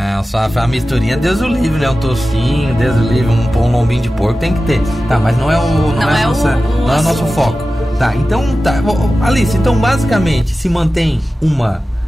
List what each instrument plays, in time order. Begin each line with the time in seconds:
0.46 grand piano A1, cello section A2, viola section C#4 E4
0.81 grand piano C#4
1.15 grand piano A4
1.47 grand piano C#5
1.81 grand piano A4
2.14 grand piano E4
2.48 grand piano E2
2.82 grand piano C#4
3.14 grand piano A4
3.48 grand piano C#5
3.80 grand piano A4
4.12 grand piano E4
4.45 grand piano A1, cello section A2, viola section D4 F4
4.78 grand piano D4
5.11 grand piano A4
5.44 grand piano D5
5.77 grand piano A4
6.11 grand piano F4
6.44 grand piano A2
6.77 grand piano D4
7.11 grand piano A4
7.44 grand piano D5
7.80 grand piano A4
8.14 grand piano F4
8.29 harp A2
8.34 harp A3
8.38 harp C#4
8.43 harp E4
8.47 grand piano A1, cello section A2, viola section C#4 E4
8.98 grand piano E2
9.48 grand piano E4 A4
9.98 grand piano C#4